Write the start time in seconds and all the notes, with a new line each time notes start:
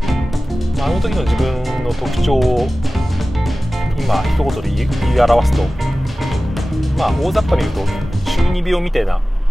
0.07 D2 C3 F3 A3 C4 D4 F4 A4, kick, closed hi-hat, low conga, shekere
0.22 muted clean electric guitar stroke
0.33 D3, muted fingered electric bass stroke, closed hi-hat, high conga, shekere
0.47 D2 F3 A3 C4 F4, muted clean electric guitar stroke, closed hi-hat, high conga, shekere
0.61 closed hi-hat
0.74 muted clean electric guitar stroke, snare, high conga, shekere
0.86 D2 C3 F3 A3 C4 F4 A4, kick, open hi-hat, low conga, shekere
1.00 F3 A3 D4, muted clean electric guitar stroke, closed hi-hat, shekere
1.05 C4
1.12 D3, muted clean electric guitar stroke, muted fingered electric bass stroke, kick, closed hi-hat, shekere
1.26 D2 C4 F4 A4, kick, snare
1.38 F3, muted clean electric guitar stroke, snare, closed hi-hat, high conga, shekere
1.55 shekere
1.65 D3 C4 F4 A4, closed hi-hat, shekere
1.78 muted clean electric guitar stroke, high conga
1.89 muted clean electric guitar stroke, snare, closed hi-hat, high conga, low conga, shekere
2.05 D3 G3 F4, muted clean electric guitar stroke, snare, shekere
2.17 A1 C3 F3 A3 C4 F4, kick, closed hi-hat, shekere
2.32 muted clean electric guitar stroke
2.42 D3, kick, closed hi-hat, high conga, low conga, shekere
2.56 D2 F3 A3 C4 D4, muted clean electric guitar stroke, snare, closed hi-hat, high conga, shekere
2.69 closed hi-hat
2.83 muted clean electric guitar stroke, snare, high conga, shekere
2.94 F2 C3 F3 A3 C4 D4 F4 A4, muted clean electric guitar stroke, kick, open hi-hat, low conga, shekere
3.09 F3 A3 C4 D4, muted clean electric guitar stroke, snare, closed hi-hat, shekere
3.20 D3, muted clean electric guitar stroke, kick, closed hi-hat, high conga, shekere
3.35 A1 C4 A4, muted clean electric guitar stroke, kick
3.46 muted clean electric guitar stroke, kick, snare, closed hi-hat, high conga, shekere
3.61 A1, closed hi-hat, shekere
3.72 C4 F4 A4, closed hi-hat, shekere
3.86 muted clean electric guitar stroke, high conga
3.98 A1, muted clean electric guitar stroke, snare, open hi-hat, low conga, shekere
4.12 G3 F4 A4, snare, closed hi-hat, shekere
4.24 C2 D3 D#3 G3 A#3 D4 D#4 A#4, kick, closed hi-hat, shekere
4.38 muted clean electric guitar stroke
4.50 D#3, muted fingered electric bass stroke, closed hi-hat, high conga, shekere
4.64 C2 D#3 G3 A#3 D4, muted clean electric guitar stroke, closed hi-hat, shekere
4.77 closed hi-hat
4.89 muted clean electric guitar stroke, snare, high conga, shekere
5.01 C2 C3 D#3 G3 A#3 D4 D#4 A#4, kick, open hi-hat, low conga, shekere
5.15 D#3 G3 A#3 D4, muted clean electric guitar stroke, closed hi-hat, shekere
5.28 D3, muted clean electric guitar stroke, muted fingered electric bass stroke, kick, closed hi-hat, shekere
5.41 C2 G3 D4 D#4 A#4, kick
5.53 D#3, snare, closed hi-hat, high conga, shekere
5.70 shekere
5.78 C3 G3 D4 D#4 A#4, closed hi-hat, shekere
5.93 muted clean electric guitar stroke, high conga
6.05 muted clean electric guitar stroke, snare, closed hi-hat, low conga, shekere
6.18 C3 G3 D4 D#4 A#4, snare, shekere
6.31 G2 D3 D#3 G3 A#3 C4, kick, closed hi-hat, low conga, shekere
6.45 muted clean electric guitar stroke
6.57 D#3, kick, snare, closed hi-hat, high conga, shekere
6.71 C2 D#3 G3 A#3 D#4, muted clean electric guitar stroke, closed hi-hat, high conga, shekere
6.83 closed hi-hat
6.96 muted clean electric guitar stroke, snare, high conga, shekere
7.07 D#2 C3 D#3 G3 A#3 D4 D#4 A#4, kick, open hi-hat, low conga, shekere
7.22 D#3 G3 A#3 D4, muted clean electric guitar stroke, closed hi-hat, shekere
7.34 D3, muted clean electric guitar stroke, kick, closed hi-hat, high conga, shekere
7.48 G2 G3 D#4 A#4, muted clean electric guitar stroke, kick
7.60 D#3, kick, snare, closed hi-hat, high conga, shekere
7.75 G2, snare, closed hi-hat, shekere
7.86 G3 D4 D#4 A#4, closed hi-hat, shekere
8.01 muted clean electric guitar stroke, high conga
8.12 G2, muted clean electric guitar stroke, open hi-hat, low conga, shekere
8.26 G3 D4 D#4 A#4, snare, closed hi-hat, shekere
8.37 D2 C3 F3 A3 C4 D4 F4 A4, kick, closed hi-hat, shekere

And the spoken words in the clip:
あ、あの時の自分の特徴を今一言で言い表すとまあ大雑把に言うと中二病みたいな